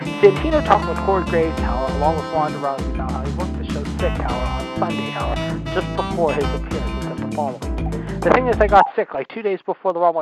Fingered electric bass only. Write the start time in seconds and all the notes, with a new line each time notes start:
Already playing: D3
0.53 D2
1.27 D2
1.44 D2
1.57 D2
1.88 F2
2.34 D3
2.94 D2
3.68 D2
3.86 D2
3.99 A1
4.30 C2
4.76 A2
5.37 A1
6.10 A1
6.27 A1
6.41 A1
6.71 C2
7.18 A2
7.78 A1
8.52 A1
8.68 A1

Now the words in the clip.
Santino talked with Corey Graves, however, along with Ronda Rousey about how he worked the show sick, however, on Sunday, however, just before his appearance and said the following. The thing is, I got sick like two days before the Rumble.